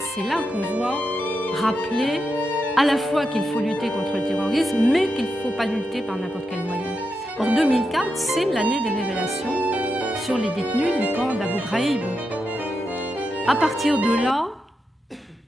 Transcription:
Already playing: lute A3 D#4 C5, violin C5
0.06 violin C6
0.21 violin G5
0.30 lute A3 D4 C5
0.34 lute F#2, bassoon F#2, violin D5 A5
0.63 violin A#5
0.91 violin C6
1.19 violin A4 D6
1.48 violin C6
1.75 violin A#5
1.91 violin A5
2.01 lute A#3 D4 A#4, violin A#4 G5
2.05 bassoon D3, lute D3
2.33 violin A#5
2.63 violin A5
2.79 violin G5
2.87 lute C4 D4 A4
2.93 violin A4 F#5
3.23 violin A5
3.53 violin A#5
3.68 violin A5
3.77 lute A#3 D4 A#4
3.81 lute G2, bassoon G2, violin A#4 G5
6.50 violin F#4 F#5
6.66 violin A4 A5
6.81 violin G4 G5
6.95 violin A#4 A#5
7.10 violin A4 A5
7.25 violin F#4 F#5
7.36 lute A#3 D4 G4, violin G4
7.40 bassoon G2, lute G2, violin G5
7.69 bassoon F2, lute F2, violin A4 A5
7.98 lute D#2, bassoon D#2, violin A#4 A#5
8.26 lute D2, bassoon D2, violin C5 C6
8.56 bassoon C2, violin A#4 A#5
8.85 bassoon C2, violin A4 A5
9.00 violin G4 G5
9.10 lute C4 D4 F#4
9.14 lute D2, bassoon D2, violin F#4 F#5
9.29 violin G4 G5
9.42 lute F#2, bassoon F#2, violin A4 A5
9.72 lute G2, bassoon G2, violin G4 G5
10.00 lute A2, bassoon A2, violin F#4 F#5
10.15 violin D#4 D#5
10.28 bassoon G2, lute G2, violin D4 D5
10.57 lute F#2, bassoon F#2, violin F#4 F#5
10.82 lute A#3 D4
10.86 lute G2, bassoon G2, violin G4 G5
11.01 violin F4 F5
11.14 lute A2, bassoon A2, violin D#4 D#5
11.29 violin D4 D5
11.42 lute A#2, bassoon A#2, violin F4 F5
11.58 violin D#4 D#5
11.72 lute C3, bassoon C3, violin D4 D5
11.87 violin A#3 A#4
12.00 bassoon A#2, lute A#2, violin C4 C5
12.15 violin D#4 D#5
12.30 bassoon A2, lute A2, violin D4 D5
12.45 violin F4 F5
12.55 bassoon G2, lute A3 C4 D#4
12.59 lute G2, violin D#4 D#5
12.87 bassoon F2, lute F2, violin F4 F5
13.16 lute G2, bassoon G2, violin G4 G5
13.30 violin A#4 A#5
13.44 lute A2, bassoon A2, violin A4 A5
13.59 violin C5 C6
13.73 lute G2, bassoon G2, violin A#4 A#5
14.01 bassoon D#2, lute D#2, violin C5 C6
14.17 violin G4 G5
14.26 lute A3 C4

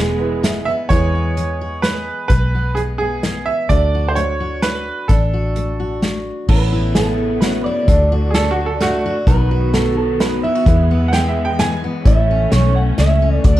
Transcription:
Already playing: fingered electric bass E1, steel-string acoustic guitar E3 G#3 B3, string section E3 G#3 B3, grand piano E4 G#4 B4, clean electric guitar G#4
0.20 grand piano E4 G#4 B4
0.43 steel-string acoustic guitar B2, grand piano E5, snare, closed hi-hat
0.65 steel-string acoustic guitar B3, upright piano E5
0.89 fingered electric bass E2, steel-string acoustic guitar E2 E3 G#3 B3, grand piano E4 G#4 B4, upright piano C#5, kick, closed hi-hat
0.93 steel-string acoustic guitar G#4
1.15 steel-string acoustic guitar B3
1.37 steel-string acoustic guitar E3, closed hi-hat
1.61 steel-string acoustic guitar G#4
1.82 steel-string acoustic guitar E3, upright piano B4, snare, closed hi-hat
2.28 fingered electric bass B1, steel-string acoustic guitar E2 G#3, upright piano B4, kick, closed hi-hat
2.55 steel-string acoustic guitar B3
2.75 steel-string acoustic guitar E3, upright piano G#4, closed hi-hat
2.98 steel-string acoustic guitar B3, upright piano G#4
3.23 steel-string acoustic guitar E3, snare, closed hi-hat
3.46 upright piano E5
3.69 fingered electric bass D2, steel-string acoustic guitar D3 D4, grand piano D4 F#4 A4, upright piano D5, kick, closed hi-hat
3.95 steel-string acoustic guitar F#4
4.08 upright piano C5
4.15 steel-string acoustic guitar A3, upright piano C#5, closed hi-hat
4.40 steel-string acoustic guitar F#4
4.62 steel-string acoustic guitar A3, upright piano B4, snare, closed hi-hat
5.08 fingered electric bass A1, steel-string acoustic guitar D3 D4, upright piano A4, kick, closed hi-hat
5.33 steel-string acoustic guitar F#4
5.56 steel-string acoustic guitar A3, closed hi-hat
5.80 steel-string acoustic guitar F#4
6.02 steel-string acoustic guitar A3, snare, closed hi-hat
6.49 fingered electric bass A1, steel-string acoustic guitar A2 B3, string section C#3 A3 B3, grand piano C#4 E4 A4, clean electric guitar B4, kick, crash
6.73 steel-string acoustic guitar E4
6.95 steel-string acoustic guitar E3 B3, clean electric guitar A4, snare, closed hi-hat
7.41 steel-string acoustic guitar E2, grand piano C#4 E4 F#4, clean electric guitar B4, snare, closed hi-hat
7.64 steel-string acoustic guitar E4, clean electric guitar D5
7.87 fingered electric bass D2, string section D3 F#3, steel-string acoustic guitar D3 D4, grand piano D4 F#4 A4, kick, closed hi-hat
8.12 steel-string acoustic guitar F#4
8.31 upright piano G#4, snare, closed hi-hat
8.35 steel-string acoustic guitar A3 D4, upright piano A4
8.51 upright piano F#4
8.66 upright piano A4
8.81 steel-string acoustic guitar A2, upright piano A3 F#4, snare, closed hi-hat
9.06 steel-string acoustic guitar F#4
9.26 fingered electric bass B1, steel-string acoustic guitar B2 D#3 B3 F#4, string section D#3 F#3 B3, grand piano D#4 F#4 B4, clean electric guitar B4, kick, closed hi-hat
9.51 steel-string acoustic guitar F#4
9.74 steel-string acoustic guitar D#3 B3, clean electric guitar A4, snare, closed hi-hat
9.97 clean electric guitar A4
10.20 steel-string acoustic guitar F#2, grand piano D#4 F#4 B4, clean electric guitar B4, snare, closed hi-hat
10.43 steel-string acoustic guitar E4, clean electric guitar E5
10.55 steel-string acoustic guitar F#4
10.66 fingered electric bass E2, steel-string acoustic guitar E2 G#3, string section E3 G#3, grand piano E4 G#4 B4, kick, closed hi-hat
10.91 steel-string acoustic guitar B3
11.08 upright piano F#5
11.13 steel-string acoustic guitar E3 G#3, upright piano G5, snare, closed hi-hat
11.28 upright piano E5
11.45 upright piano G5
11.59 steel-string acoustic guitar B2, upright piano G#5, snare, closed hi-hat
11.84 steel-string acoustic guitar B3
12.05 fingered electric bass A1, steel-string acoustic guitar A2 A3, string section A3 C#4, grand piano E4 A4 C#5, clean electric guitar E5, kick, closed hi-hat
12.31 steel-string acoustic guitar C#4
12.52 fingered electric bass B1, steel-string acoustic guitar E3 A3, clean electric guitar C#5, snare, closed hi-hat
12.76 clean electric guitar F#5
12.98 fingered electric bass C#2, steel-string acoustic guitar E2, clean electric guitar E5, snare, closed hi-hat
13.22 steel-string acoustic guitar C#4
13.44 fingered electric bass D2, steel-string acoustic guitar D3 B3, string section F#3 D4, grand piano F#4 A4 D5, clean electric guitar D5, kick, closed hi-hat
13.56 steel-string acoustic guitar D4

